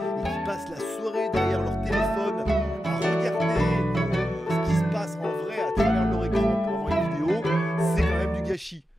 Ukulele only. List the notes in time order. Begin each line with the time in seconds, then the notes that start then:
0.02 E4 G4 A4
0.77 E4 G4 A4 C#5
1.13 E4 G4 A4
1.33 E4 F#4 A4 C#5
1.88 E4 F#4 A4 C#5
2.24 E4 F#4 A4
2.99 E4 F#4 A4 C#5
3.34 E4 F#4 A4
3.55 F#4 A4 B4 D5
4.10 F#4 A4 B4 D5
4.46 F#4 A4 B4
5.22 F#4 A4 B4 D5
5.57 F#4 A4 B4
5.77 E4 G4 A4 C#5
6.31 E4 G4 A4 C#5
6.67 E4 G4 A4
7.42 E4 G4 A4 C#5
7.77 E4 G4 A4
7.98 F#4 A4 D5